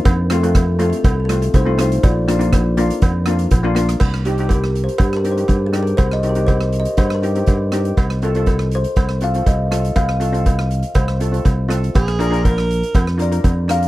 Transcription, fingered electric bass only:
X:1
M:4/4
L:1/8
Q:1/4=121
K:Cm
V:1 name="Fingered electric bass" clef=bass
F,,4 C,,2 C,,2 | B,,,4 F,,2 B,,,2 | C,,4 G,,2 G,,2 | C,,4 G,,2 G,,2 |
C,,4 C,,2 C,,2 | C,,4 C,,2 C,,2 | B,,,4 F,,2 F,,2 |]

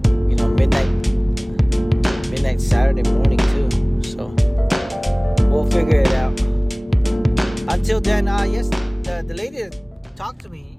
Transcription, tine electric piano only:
X:1
M:4/4
L:1/16
Q:"Swing 16ths" 1/4=90
K:Gm
V:1 name="Tine electric piano"
z16 | z8 z2 [Ad] [B=e] [cf] [dg] [cf] [Ad]- | [Ad] z12 z3 | z8 z2 [Ad] [B=e] [cf] [dg] [cf] [Ad] |]
V:2 name="Tine electric piano"
[G,,G,B,FA]2 [G,,G,B,FA]6- [G,,G,B,FA] z [G,,G,A,B,FA]6 | [G,,G,B,FG]2 [G,,G,B,FA]6- [G,,G,B,FA] z6 z | [G,,G,B,FA]2 [G,,G,B,FA]6- [G,,G,B,FA] z [G,,G,A,B,FA]6 | [G,,G,B,FG]2 [G,,G,B,FA]6- [G,,G,B,FA] z6 z |]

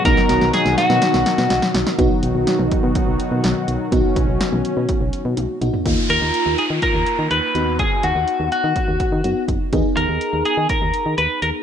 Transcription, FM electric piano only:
X:1
M:4/4
L:1/8
Q:1/4=124
K:Cblyd
V:1 name="FM electric piano"
[=B,^D^F]8 | [=B,^D^F]8 | [=B,^D^F]6- [B,DF] [B,DF] | [B,EF]6- [B,EF] [=B,^D^F]- |
[=B,^D^F]6 [B,DF]2 | [CEA]8 |]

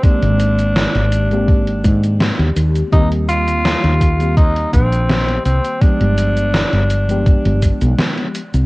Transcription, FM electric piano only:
X:1
M:4/4
L:1/16
Q:1/4=83
K:Gphr
V:1 name="FM electric piano"
[E,A,B,CG] z6 [E,A,B,CG]8- [E,A,B,CG] | [E,G,B,CG]6- [E,G,B,CG] [E,G,B,CG]8- [E,G,B,CG] | [F,A,=B,DG] z6 [F,A,B,DG]6- [F,A,B,DG] z2 |]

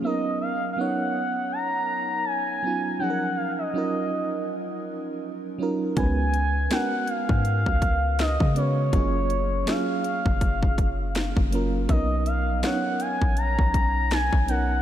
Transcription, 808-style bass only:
X:1
M:4/4
L:1/16
Q:"Swing 16ths" 1/4=81
K:Blyd
V:1 name="808-style bass" clef=bass
z16 | z16 | C,,4 z3 G,,2 C,,4 C,3 | F,,,4 z3 F,,,6 F,,,3 |
B,,,3 A,,, z3 A,,,2 B,,,4 B,,,3 |]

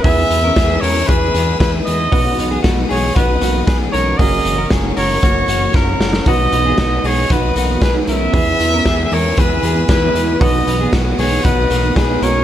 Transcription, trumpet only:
X:1
M:4/4
L:1/8
Q:1/4=116
K:B
V:1 name="Trumpet"
e3 c B2 B d- | d2 z c B2 B c | d2 z c3 A2 | d3 c B2 B e- |
e3 c B2 B2 | d2 z c B2 B c |]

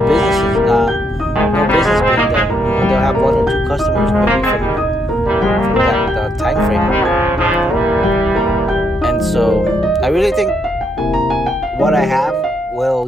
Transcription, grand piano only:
X:1
M:4/4
L:1/8
Q:1/4=184
K:Fm
V:1 name="Grand piano"
[B,Bb] [G,Gg]2 [B,Bb]2 [Ggg']2 [Eee'] | [A,Aa]2 [Ccc'] [Aaa']2 [Eee']2 [B,Bb]- | [B,Bb] [G,Gg]2 [B,Bb]2 [Ggg']2 [Eee'] | [A,Aa]2 [Ccc'] [Aaa']2 [Eee']2 [B,Bb]- |
[B,Bb] [G,Gg]2 [B,Bb]2 [Ggg']2 [Eee'] | [A,Aa]2 [Ccc'] [Aaa']2 [Eee']2 [B,Bb]- | [B,Bb] [G,Gg]2 [B,Bb]2 [Ggg']2 [Eee'] | z B c =d e G c e |
=e f g a b a g f | e G c e f4 |]
V:2 name="Grand piano" clef=bass
z8 | z8 | z8 | z8 |
z8 | z8 | z8 | [F,A,E]3 [F,A,E] z4 |
z3 [C,B,=E]3 z2 | [F,A,E] z6 z |]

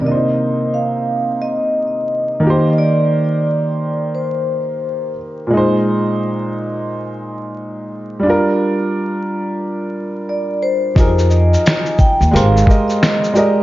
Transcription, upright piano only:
X:1
M:4/4
L:1/8
Q:"Swing 16ths" 1/4=88
K:Eb
V:1 name="Upright piano"
[C,B,DEc]6- [C,B,DEc] [E,B,Gc]- | [E,B,Gc]6- [E,B,Gc] z | [B,,A,Ec]8 | [G,DFB]8 |
[F,EGAB]3 z [A,GBc] [A,GBe] z [A,GBe] |]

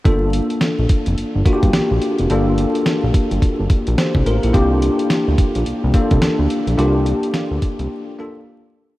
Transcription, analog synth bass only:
X:1
M:4/4
L:1/16
Q:"Swing 16ths" 1/4=107
K:Gm
V:1 name="Analog synth bass" clef=bass
G,,,3 z2 B,,, z F,,, z G,,, z G,,, B,,, B,,, z F,,, | G,,,3 z2 B,,, z G,,, z G,,, z B,,, z C,, A,,, B,,, | C,,3 z2 D,, z B,,, z C,, z C,, z D,, z B,,, | C,,3 z2 D,, z C,, z8 |]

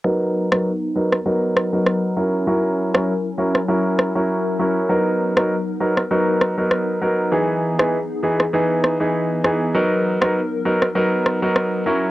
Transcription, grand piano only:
X:1
M:4/4
L:1/16
Q:"Swing 16ths" 1/4=99
K:B
V:1 name="Grand piano"
[F,B,DA]3 [F,B,DA] z2 [F,B,DA] z [F,B,DA]3 [F,B,DA]3 [F,CEA]2 | [F,CEA]3 [F,CEA] z2 [F,CEA] z [F,CEA]3 [F,CEA]3 [F,CEA]2 | [F,B,DA]3 [F,B,DA] z2 [F,B,DA] z [F,B,DA]3 [F,B,DA]3 [F,B,DA]2 | [E,B,DG]3 [E,B,DG] z2 [E,B,DG] z [E,B,DG]3 [E,B,DG]3 [E,B,DG]2 |
[F,B,DA]3 [F,B,DA] z2 [F,B,DA] z [F,B,DA]3 [F,B,DA]3 [F,CEA]2 |]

